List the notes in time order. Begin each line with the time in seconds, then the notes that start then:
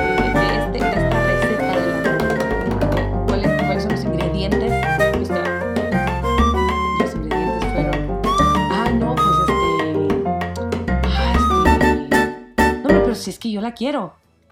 Already playing: D3 F#5
0.03 A1 F#3 F#4 A4, high bongo, high conga
0.18 G1, high bongo, low bongo, high conga
0.34 A#2 D3 D4 D5, high bongo, high conga
0.49 high bongo, high conga, claves
0.65 F3 F4 G4, high conga
0.80 D3 F5, high bongo, high conga
0.91 E1 A#2 D5
0.96 C3 E3 E4 D#5 E5, high conga, claves
1.11 B2 D5, high bongo, high conga
1.27 G#3 G#4 B4, high conga
1.42 A1, high bongo, low bongo, high conga, claves
1.58 C3 D3 C4 C5 F#5, high conga
1.73 A2 C3 C4 C5 D5, high bongo, high conga
1.90 high conga
2.04 A2 D#3 D#4 G4 C5, high bongo, high conga, claves
2.20 D2 A2 C5, high bongo, high conga
2.30 high bongo
2.36 F#2 C3 C4 A#4 C5, high conga, claves
2.40 high bongo
2.50 G#1 F#3 F#4 A#4, high bongo, high conga
2.61 low bongo
2.66 G1, high conga
2.71 low bongo
2.81 D3 D4 D5, low bongo, high conga
2.92 low bongo
2.97 high bongo, high conga, claves
3.13 F3 F4 G4, high conga
3.28 high bongo, high conga
3.43 D2 D3 D4 D5 D#5, high conga, low conga, claves
3.59 F5, high bongo, high conga, low conga
3.74 F3 F4 G4 D5, high conga
3.90 C2, high bongo, low bongo, high conga, claves
4.05 D#3 D#4 D#5, high conga
4.20 D#3 D#4 D#5, high bongo, high conga
4.36 high bongo, high conga
4.51 G3 G4 A#4, high bongo, high conga, claves
4.67 C2 F5, high bongo
4.83 D#3 D#4 D#5 G5, high bongo, high conga, claves
4.98 G3 G4 A#4 D#5, high bongo, high conga
5.14 F2, high bongo, low bongo, high conga
5.29 F3 F4 D5 F5
5.45 C5, high bongo, high conga, claves
5.61 A#3 A#4 C5 D5, high conga
5.76 D#5, high bongo, high conga
5.91 C2 F3 F4 F5 G5, high conga, low conga, claves
6.07 A5, high bongo, high conga
6.22 A#3 A#4 C5 C6, high conga
6.38 D2 D6, high bongo, low bongo, high conga, claves
6.53 F#3 F#4 F#5 B5
6.69 F#3 F#4 F#5 C6, high bongo, high conga
6.85 high bongo, high conga
7.00 A3 A4 C5, high bongo, high conga, claves
7.15 A1, high bongo
7.31 F#3 F#4 F#5 A5, high bongo, high conga, claves
7.46 A3 A4 C5, high bongo, high conga
7.62 G1 F#5, high bongo, low bongo, high conga
7.77 D3 D4 D5
7.93 high bongo, high conga, claves
8.08 F3 F4 G4, high conga
8.24 D6, high bongo, high conga
8.39 D2 D3 D4 D5, high conga, low conga, claves
8.55 A#5, high bongo, high conga, low conga
8.70 F3 F4 G4, high conga
8.85 C2, high bongo, low bongo, high conga, claves
9.01 D#3 D#4 D#5, high conga
9.17 D#3 D#4 D#5 D#6, high bongo, high conga
9.33 high bongo, high conga
9.48 G3 G4 A#4 C6, high bongo, high conga, claves
9.63 G2, high bongo
9.79 D#3 D#4 D#5, high bongo, high conga, claves
9.94 G3 G4 A#4, high bongo, high conga
10.10 F2, high bongo, low bongo, high conga
10.25 F3 F4 F5
10.41 high bongo, high conga, claves
10.56 A#3 A#4 C5, high conga
10.72 high bongo, high conga
10.88 C2 F3 F4 F5, high conga, low conga, claves
11.03 high bongo, high conga, low conga
11.15 A#3 G5, high conga
11.19 A#4 C5
11.25 A#5
11.34 D2 D#6, high bongo, low bongo, high conga, claves
11.50 F#3 F#4 F#5 D6
11.65 D2 D4 F#4 A4 A5, low bongo, high conga, claves
11.80 D2 D4 F#4 A4 A5, low bongo, high conga, claves
12.11 D2 D4 F#4 A4 A5, low bongo, high conga, claves
12.58 D2 D4 F#4 A4 A5, low bongo, high conga, claves
12.89 G1 G3 D4 F4 G4 A#4 D5, low bongo, low conga, claves